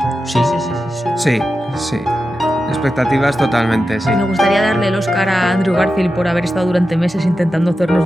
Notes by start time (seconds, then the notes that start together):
Already playing: F2
0.00 C3 G#5
0.35 F3 D5 A#5
0.71 A#2
1.06 F3 G#5
1.39 D4 G5
1.73 D#2
2.06 A#2 G#5
2.40 D#3 D#5 A#5
2.71 D#2
3.04 A#2 G#5
3.37 D#3 G5
3.70 F2
4.04 C3 F5
4.38 F3 D5 G5
4.72 A#2
5.07 F3 F5
5.42 A#3 F5
5.74 D#2 G4 D#5
6.10 A#2
6.44 D#3
7.18 G3
7.52 D#3
7.88 D#2 D#4 G4 A#4